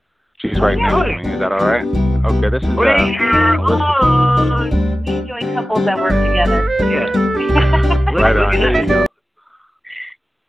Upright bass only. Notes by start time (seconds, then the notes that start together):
0.53 G1
1.23 D2
1.93 C2
2.62 D2
2.97 E2
3.32 F2
4.02 C2
4.72 D2
6.10 G1
6.79 D2
7.49 C2
8.18 G1
8.87 G1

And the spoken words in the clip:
She's right yeah. next to me. Is that all right? Okay, this is uh Melissa. We enjoy couples that work together. Yeah. right on. at Here you go.